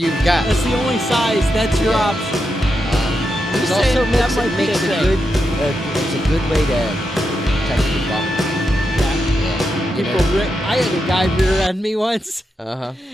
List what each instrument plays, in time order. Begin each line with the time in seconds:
Already playing: distorted electric guitar A2 E3 A3
0.08 lead electric guitar A5
0.19 distorted electric guitar A2 E3 A3, lead electric guitar G5, kick
0.37 lead electric guitar E5
0.51 lead electric guitar C5, kick, snare, open hi-hat
0.65 distorted electric guitar E3 A3, lead electric guitar A4
0.80 distorted electric guitar A2 E3 A3, lead electric guitar G4
0.95 distorted electric guitar E3 A3
1.10 distorted electric guitar A2 E3 A3, lead electric guitar E4, snare, open hi-hat
1.39 distorted electric guitar A2 E3 A3, kick
1.55 distorted electric guitar A3
1.59 distorted electric guitar E3
1.69 distorted electric guitar A2 E3 A3, kick, open hi-hat
1.73 snare
2.01 distorted electric guitar A2 E3 A3
2.16 distorted electric guitar E3 A3
2.29 distorted electric guitar A2 E3 A3, open hi-hat
2.34 snare
2.60 distorted electric guitar A2 E3 A3, lead electric guitar C#5 A5, kick
2.92 lead electric guitar E5 G5, kick, snare, open hi-hat
3.07 distorted electric guitar E3 A3
3.22 distorted electric guitar A2 E3 A3, lead electric guitar A5
3.37 distorted electric guitar E3 A3
3.52 distorted electric guitar A2 E3 A3, snare, open hi-hat
3.83 distorted electric guitar A2 E3 A3, kick
3.97 distorted electric guitar E3 A3
4.12 distorted electric guitar A2 E3, kick, snare, open hi-hat
4.16 distorted electric guitar A3
4.43 distorted electric guitar A2 E3
4.47 distorted electric guitar A3
4.58 distorted electric guitar E3 A3
4.73 distorted electric guitar A2 E3 A3, snare, open hi-hat
5.03 distorted electric guitar A2 E3 A3, kick
5.34 kick, snare, open hi-hat
5.49 distorted electric guitar E3 A3
5.64 distorted electric guitar A2 E3 A3
5.79 distorted electric guitar A3
5.83 distorted electric guitar E3
5.94 distorted electric guitar A2 E3 A3, snare, open hi-hat
6.24 distorted electric guitar A2 E3, kick
6.28 distorted electric guitar A3
6.39 distorted electric guitar E3 A3
6.54 distorted electric guitar A2 E3 A3, kick, snare, open hi-hat
6.85 distorted electric guitar A2 E3
6.89 distorted electric guitar A3
7.00 distorted electric guitar A3
7.05 distorted electric guitar E3
7.14 distorted electric guitar A2 E3, snare, open hi-hat
7.19 distorted electric guitar A3
7.45 distorted electric guitar A2 E3 A3, lead electric guitar C#5 A5, kick
7.77 lead electric guitar E5 G5, kick, snare, open hi-hat
7.92 distorted electric guitar A3
7.96 distorted electric guitar E3
8.06 distorted electric guitar A2 E3 A3, lead electric guitar A5
8.22 distorted electric guitar E3 A3
8.37 distorted electric guitar A2 E3 A3, snare, open hi-hat
8.67 distorted electric guitar A2 E3, kick
8.72 distorted electric guitar A3
8.82 distorted electric guitar E3 A3
8.98 distorted electric guitar A2 E3 A3, kick, snare, crash
9.28 kick
9.42 distorted electric guitar E3 A3
9.57 distorted electric guitar A2 E3 A3, snare, crash
9.73 distorted electric guitar E3 A3
9.89 muted distorted electric guitar stroke
10.03 distorted electric guitar E3 A3
10.19 kick, snare, crash
10.34 distorted electric guitar A3
10.38 distorted electric guitar E3
10.48 distorted electric guitar A2 E3 A3
10.78 distorted electric guitar A2 E3 A3, snare
10.93 distorted electric guitar E3 A3
11.07 distorted electric guitar A2 E3 A3, mid tom
11.22 distorted electric guitar A3, floor tom
11.27 distorted electric guitar E3
11.38 distorted electric guitar D3 A3 D4, kick, crash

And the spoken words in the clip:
you've got. That's the only size. That's your Yeah. option. Uh, I'm it just also saying makes that it makes a, a, good. Uh, it's a good way to protect your bumper. Yeah. Yeah, you People, know. ri- I had a guy rear end me once, Uh huh.